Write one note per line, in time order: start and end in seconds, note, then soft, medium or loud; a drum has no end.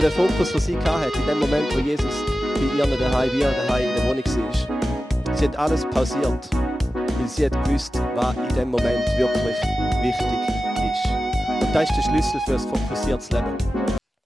0.01 0.11 G#1 loud
0.01 0.54 A#4 medium
0.01 kick medium
0.01 closed hi-hat medium
0.15 0.47 G#3 medium
0.15 0.47 B3 medium
0.15 0.47 D#4 medium
0.15 0.47 F#4 medium
0.29 0.40 G#1 loud
0.29 snare loud
0.29 closed hi-hat medium
0.57 0.68 G#1 loud
0.57 kick medium
0.57 closed hi-hat medium
0.72 0.82 G#1 medium
0.72 0.96 G#3 medium
0.72 0.96 B3 medium
0.72 0.96 D#4 medium
0.72 0.96 F#4 medium
0.86 0.96 G#1 loud
0.86 1.12 G#4 medium
0.86 kick loud
0.86 closed hi-hat medium
1.14 1.24 G#1 loud
1.14 1.38 G#3 medium
1.14 1.38 B3 medium
1.14 1.38 D#4 medium
1.14 1.38 F#4 medium
1.14 1.42 G#4 medium
1.14 closed hi-hat medium
1.42 1.53 G#1 loud
1.42 1.70 B4 medium
1.42 snare loud
1.42 closed hi-hat medium
1.57 1.81 G#3 medium
1.57 1.80 B3 medium
1.57 1.81 D#4 medium
1.57 1.81 F#4 medium
1.71 1.81 F#1 medium
1.71 1.78 A#4 medium
1.71 closed hi-hat medium
1.99 2.09 G#1 loud
1.99 2.23 G#3 medium
1.99 2.23 B3 medium
1.99 2.23 D#4 medium
1.99 2.23 F#4 medium
1.99 2.84 G#4 medium
1.99 kick loud
1.99 closed hi-hat medium
2.27 2.38 G#1 medium
2.27 kick medium
2.27 closed hi-hat medium
2.42 2.73 G#3 medium
2.42 2.73 B3 medium
2.42 2.73 D#4 medium
2.42 2.73 F#4 medium
2.55 2.66 G#1 loud
2.55 snare loud
2.55 closed hi-hat medium
2.84 2.94 G#1 loud
2.84 3.42 B4 loud
2.84 kick medium
2.84 closed hi-hat medium
2.98 3.09 G#1 loud
2.98 3.22 G#3 medium
2.98 3.22 B3 medium
2.98 3.22 D#4 medium
2.98 3.22 G#4 medium
3.12 3.23 G#1 loud
3.12 kick medium
3.12 closed hi-hat medium
3.41 3.51 G#1 loud
3.41 3.65 G#3 medium
3.41 3.65 B3 medium
3.41 3.65 D#4 medium
3.41 3.65 F#4 medium
3.41 3.69 C#5 medium
3.41 closed hi-hat medium
3.69 3.79 G#1 loud
3.69 4.09 D#5 loud
3.69 snare loud
3.69 closed hi-hat medium
3.83 4.07 G#3 medium
3.83 4.07 B3 medium
3.83 4.07 D#4 medium
3.83 4.07 F#4 medium
3.97 4.08 A#1 medium
3.97 closed hi-hat medium
4.26 4.36 B1 loud
4.26 4.50 B3 medium
4.26 4.50 C#4 medium
4.26 4.50 D#4 medium
4.26 4.50 F#4 loud
4.26 kick loud
4.26 closed hi-hat medium
4.54 4.64 B1 loud
4.54 kick medium
4.54 closed hi-hat medium
4.68 5.00 B3 medium
4.68 5.00 C#4 medium
4.68 5.00 D#4 medium
4.68 5.00 G#4 loud
4.82 4.93 B1 loud
4.82 snare loud
4.82 closed hi-hat medium
5.11 5.21 B1 loud
5.11 kick medium
5.11 closed hi-hat medium
5.25 5.35 B1 loud
5.25 5.49 B3 medium
5.25 5.49 C#4 medium
5.25 5.49 D#4 medium
5.25 5.49 F#4 loud
5.39 5.49 B1 loud
5.39 kick loud
5.39 closed hi-hat medium
5.67 5.77 B1 loud
5.67 5.91 B3 medium
5.67 5.91 C#4 medium
5.67 5.91 D#4 medium
5.67 5.91 F#4 loud
5.67 closed hi-hat medium
5.95 6.06 B1 loud
5.95 snare loud
5.95 closed hi-hat medium
6.10 6.33 B3 medium
6.10 6.33 C#4 medium
6.10 6.33 D#4 medium
6.10 6.33 F#4 loud
6.24 6.34 A#1 medium
6.24 closed hi-hat medium
6.52 6.62 B1 loud
6.52 6.76 B3 medium
6.52 6.76 C#4 medium
6.52 6.76 D#4 medium
6.52 6.76 F#4 loud
6.52 kick loud
6.52 closed hi-hat medium
6.80 6.91 B1 loud
6.80 kick medium
6.80 closed hi-hat medium
6.94 7.26 B3 medium
6.94 7.26 C#4 medium
6.94 7.26 D#4 medium
6.94 7.26 F#4 loud
7.08 7.19 B1 loud
7.08 snare loud
7.08 closed hi-hat medium
7.37 7.47 B1 loud
7.37 closed hi-hat medium
7.51 7.61 B1 loud
7.51 7.75 B3 medium
7.51 7.75 C#4 medium
7.51 7.75 D#4 medium
7.51 7.75 F#4 loud
7.65 7.76 B1 loud
7.65 kick medium
7.65 closed hi-hat medium
7.93 8.04 B1 loud
7.93 8.17 B3 medium
7.93 8.17 C#4 medium
7.93 8.17 D#4 medium
7.93 8.17 F#4 loud
7.93 closed hi-hat medium
8.22 8.32 B1 loud
8.22 snare loud
8.22 closed hi-hat medium
8.36 8.60 B3 medium
8.36 8.60 C#4 medium
8.36 8.60 D#4 medium
8.36 8.60 F#4 loud
8.50 8.60 F#1 medium
8.50 kick medium
8.50 closed hi-hat medium
8.78 8.89 G#1 loud
8.78 9.02 G#3 medium
8.78 9.02 B3 medium
8.78 9.02 D#4 medium
8.78 9.02 F#4 medium
8.78 9.62 D#5 medium
8.78 kick loud
8.78 closed hi-hat medium
9.07 9.17 G#1 medium
9.07 kick medium
9.07 closed hi-hat medium
9.21 9.53 G#3 medium
9.21 9.53 B3 medium
9.21 9.53 D#4 medium
9.21 9.53 F#4 medium
9.35 9.45 G#1 loud
9.35 snare loud
9.35 closed hi-hat medium
9.63 9.74 G#1 loud
9.63 10.19 F#5 medium
9.63 kick medium
9.63 closed hi-hat medium
9.77 9.88 G#1 medium
9.77 10.01 G#3 medium
9.77 10.01 B3 medium
9.77 10.01 D#4 medium
9.77 10.01 F#4 medium
9.92 10.02 G#1 loud
9.92 kick loud
9.92 closed hi-hat medium
10.20 10.30 G#1 loud
10.20 10.44 G#3 medium
10.20 10.44 B3 medium
10.20 10.44 D#4 medium
10.20 10.44 F#4 medium
10.20 10.75 F#5 medium
10.20 closed hi-hat medium
10.48 10.58 G#1 loud
10.48 snare loud
10.48 closed hi-hat medium
10.63 10.86 G#3 medium
10.63 10.86 B3 medium
10.63 10.86 D#4 medium
10.63 10.86 F#4 medium
10.76 10.87 F#1 medium
10.76 11.93 F#5 loud
10.76 closed hi-hat medium
11.05 11.15 G#1 loud
11.05 11.29 G#3 medium
11.05 11.29 B3 medium
11.05 11.29 D#4 medium
11.05 11.29 F#4 medium
11.05 kick loud
11.05 closed hi-hat medium
11.33 11.43 G#1 loud
11.33 kick medium
11.33 closed hi-hat medium
11.47 11.79 G#3 medium
11.47 11.79 B3 medium
11.47 11.79 D#4 medium
11.47 11.79 F#4 loud
11.61 11.72 G#1 loud
11.61 snare loud
11.61 closed hi-hat medium
11.89 12.00 G#1 loud
11.89 12.42 G#5 loud
11.89 kick medium
11.89 closed hi-hat medium
12.04 12.14 G#1 loud
12.04 12.28 G#3 medium
12.04 12.28 B3 medium
12.04 12.28 D#4 medium
12.04 12.28 F#4 medium
12.18 12.28 G#1 loud
12.18 kick loud
12.18 closed hi-hat medium
12.46 12.57 G#1 loud
12.46 12.70 G#3 medium
12.46 12.70 B3 medium
12.46 12.70 D#4 medium
12.46 12.70 F#4 medium
12.46 closed hi-hat medium
12.75 12.85 G#1 loud
12.75 snare loud
12.75 closed hi-hat medium
12.89 13.13 G#3 medium
12.89 13.13 B3 medium
12.89 13.13 D#4 medium
12.89 13.13 F#4 medium
13.03 13.13 E1 medium
13.03 closed hi-hat medium
13.31 13.42 F#1 loud
13.31 13.55 G#3 medium
13.31 13.55 A#3 medium
13.31 13.55 C#4 medium
13.31 13.55 F#4 loud
13.31 kick loud
13.31 closed hi-hat medium
13.31 swell medium
13.60 13.70 F#1 medium
13.60 kick medium
13.60 closed hi-hat medium
13.74 13.98 G#3 medium
13.74 13.98 A#3 medium
13.74 13.98 C#4 medium
13.74 13.98 F#4 loud
13.88 13.98 F#1 loud
13.88 snare loud
13.88 closed hi-hat medium